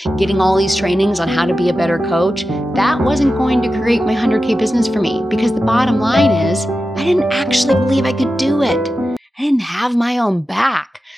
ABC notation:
X:1
M:6/8
L:1/16
Q:3/8=40
K:G
V:1 name="Upright piano"
z12 | z12 | e4 d2 c4 B2 |]
V:2 name="Upright piano"
D,, G, G G, G B, G G, G G, D, B, | D,, A, F A, F C F A, F A, A,, C | G,, G, G G, G B, G,, G, E G, E B, |]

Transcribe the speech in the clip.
getting all these trainings on how to be a better coach, that wasn't going to create my 100K business for me because the bottom line is I didn't actually believe I could do it. I didn't have my own back.